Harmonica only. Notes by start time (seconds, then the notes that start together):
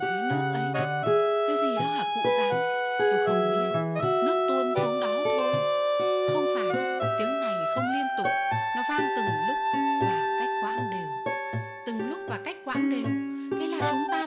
Already playing: F#5
0.74 C#5 D#5 F#5
1.04 E5
1.78 G#5
2.52 F#5
3.27 E5
3.96 D#5
4.01 E5
4.75 G4 B4 D5
6.71 F#5
7.00 E5
7.74 G5
8.23 G5
8.52 A5
13.82 D5 F#5 A5
14.08 G5